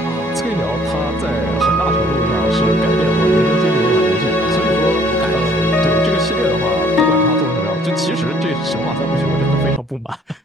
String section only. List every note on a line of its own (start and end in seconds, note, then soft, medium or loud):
0.00 9.76 E3 medium
0.00 1.61 B3 medium
0.00 1.60 G#4 medium
0.00 9.76 C#5 medium
0.66 7.52 A3 medium
1.77 8.70 F#4 medium
8.16 9.76 B3 medium
8.16 9.76 G#4 medium